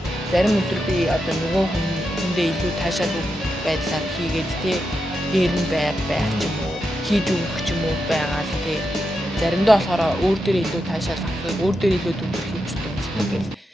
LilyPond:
<<
  \new Staff \with { instrumentName = "Lead electric guitar" } { \time 4/4 \key b \minor \tempo 4 = 142 b'8. cis''4 d''4 e''4~ e''16 | d''8. cis''8. d''2 r8 | cis''8. d''4 e''4 fis''4~ fis''16 | cis''8. d''4 e''4 fis''4~ fis''16 |
b'8. cis''4 d''16 d''4 cis''4 | b'8 d''4 cis''8 d''4 r4 | r1 | r1 | }
  \new Staff \with { instrumentName = "Distorted electric guitar" } { \clef bass \time 4/4 \key b \minor <b,, fis, b,>1 | <g, d g>1 | <b,, fis, b,>2.~ <b,, fis, b,>8 <fis, cis fis>8~ | <fis, cis fis>2.~ <fis, cis fis>8 r8 |
<b,, fis, b,>1 | <g, d g>2 <b,, fis, b,>2 | <b,, fis,>16 <b,, fis,>16 <b,, fis,>16 <b,, fis,>16 <d, a,>16 <b,, fis,>16 <b,, fis,>16 <b,, fis,>16 <b,, fis,>16 <b,, fis,>16 <e, b, e>8 <b,, fis,>16 <b,, fis,>8 <b,, fis,>16 | <b,, fis,>16 <b,, fis,>16 <b,, fis,>16 <b,, fis,>16 <d, a,>16 <b,, fis,>16 <b,, fis,>16 <b,, fis,>16 <b,, fis,>16 <b,, fis,>16 <e, b, e>8 <b,, fis,>16 <b,, fis,>8 <b,, fis,>16 | }
  \new Staff \with { instrumentName = "Distorted electric guitar" } { \clef bass \time 4/4 \key b \minor <b,, fis, b,>2~ <b,, fis, b,>8 <b,, fis, b,>8 <b,, fis, b,>4 | <g, d g>2~ <g, d g>8 <g, d g>8 <g, d g>4 | <b,, fis, b,>2~ <b,, fis, b,>8 <b,, fis, b,>8 <b,, fis, b,>8 <fis, cis fis>8~ | <fis, cis fis>2 <fis, cis fis>8 <fis, cis fis>4 r8 |
<b,, fis, b,>2~ <b,, fis, b,>8 <b,, fis, b,>8 <b,, fis, b,>4 | <g, d g>2 <b,, fis, b,>2 | <b,, fis,>16 <b,, fis,>16 <b,, fis,>16 <b,, fis,>16 <d, a,>16 <b,, fis,>16 <b,, fis,>16 <b,, fis,>16 <b,, fis,>16 <b,, fis,>16 <e, b, e>8 <b,, fis,>16 <b,, fis,>8 <b,, fis,>16 | <b,, fis,>16 <b,, fis,>16 <b,, fis,>16 <b,, fis,>16 <d, a,>16 <b,, fis,>16 <b,, fis,>16 <b,, fis,>16 <b,, fis,>16 <b,, fis,>16 <e, b, e>8 <b,, fis,>16 <b,, fis,>8 b,,16 | }
  \new Staff \with { instrumentName = "Distorted electric guitar" } { \clef bass \time 4/4 \key b \minor <b,, fis, b,>8 <b,, fis, b,>8 <b,, fis, b,>8 <b,, fis, b,>8 <b,, fis, b,>8 <b,, fis, b,>8 <b,, fis, b,>8 <b,, fis, b,>8 | <g, d g>8 <g, d g>8 <g, d g>8 <g, d g>8 <g, d g>8 <g, d g>8 <g, d g>8 <g, d g>8 | <b,, fis, b,>8 <b,, fis, b,>8 <b,, fis, b,>8 <b,, fis, b,>8 <b,, fis, b,>8 <b,, fis, b,>8 <b,, fis, b,>8 <fis, cis fis>8 | <fis, cis fis>8 <fis, cis fis>8 <fis, cis fis>8 <fis, cis fis>8 <fis, cis fis>8 <fis, cis fis>8 <fis, cis fis>8 <fis, cis fis>8 |
<b,, fis, b,>8 <b,, fis, b,>8 <b,, fis, b,>8 <b,, fis, b,>8 <b,, fis, b,>8 <b,, fis, b,>8 <b,, fis, b,>8 <b,, fis, b,>8 | <g, d g>8 <g, d g>8 <g, d g>8 <g, d g>8 <b,, fis, b,>8 <b,, fis, b,>8 <b,, fis, b,>8 <b,, fis, b,>8 | <b,, fis,>16 <b,, fis,>16 <b,, fis,>16 <b,, fis,>16 <d, a,>16 <b,, fis,>16 <b,, fis,>16 <b,, fis,>16 <b,, fis,>16 <b,, fis,>16 <e, b, e>8 <b,, fis,>16 <b,, fis,>8 <b,, fis,>16 | <b,, fis,>16 <b,, fis,>16 <b,, fis,>16 <b,, fis,>16 <d, a,>16 <b,, fis,>16 <b,, fis,>16 <b,, fis,>16 <b,, fis,>16 <b,, fis,>16 <e, b, e>8 <b,, fis,>16 <b,, fis,>8 b,,16 | }
  \new Staff \with { instrumentName = "Picked electric bass" } { \clef bass \time 4/4 \key b \minor b,,,8 b,,,8 b,,,8 fis,,8 b,,,8 fis,,8 b,,,4 | g,,8 g,,8 g,,8 d,8 g,,8 d,8 ais,,4 | b,,,8 b,,,8 b,,,8 fis,,8 b,,,8 fis,,8 b,,,8 fis,,8 | fis,,8 fis,,8 fis,,8 cis,8 fis,,8 cis,8 fis,,4 |
b,,,8 b,,,8 b,,,8 fis,,8 b,,,8 fis,,8 b,,,4 | g,,8 g,,8 g,,8 cis,8 b,,,8 fis,,8 b,,,4 | b,,,16 b,,,16 b,,,16 b,,,16 d,,16 b,,,16 b,,,16 b,,,16 b,,,16 b,,,16 e,,8 b,,,16 b,,,8 b,,,16 | b,,,16 b,,,16 b,,,16 b,,,16 d,,16 b,,,16 b,,,16 b,,,16 b,,,16 b,,,16 e,,8 b,,,16 b,,,8 r16 | }
  \new DrumStaff \with { instrumentName = "Drums" } \drummode { \time 4/4 <cymc bd>8 <cymc sn>16 bd16 <cymc sn>16 sn16 cymc8 <cymc bd>8 <cymc bd>8 <cymc sn>8 <cymc bd>8 | <cymc bd>8 cymc16 bd16 <cymc sn>8 cymc8 <cymc bd>8 <cymc bd>8 <cymc sn>8 <cymc bd>8 | <cymc bd>8 cymc16 bd16 <cymc sn>16 sn16 cymc8 <cymc bd>8 <cymc bd>8 <cymc sn>8 <cymc bd>8 | cymc8 <cymc sn>16 bd16 <cymc sn>16 sn16 cymc8 <cymc bd>8 <cymc bd>8 <cymc sn>8 <cymc bd>8 |
<cymc bd>8 cymc16 bd16 <cymc sn>16 sn16 cymc8 <cymc bd>8 <cymc bd>8 <cymc sn>8 <cymc bd>8 | <cymc bd>8 <cymc sn>16 bd16 <cymc sn>16 sn16 cymc8 <bd sn>8 tommh16 tommh16 toml8 tomfh16 tomfh16 | <cymc bd>4 <cymc sn>4 <cymc bd>8 bd8 <cymc sn>4 | <cymc bd>4 <cymc sn>4 <cymc bd>8 <bd sn>8 <cymc sn>4 | }
>>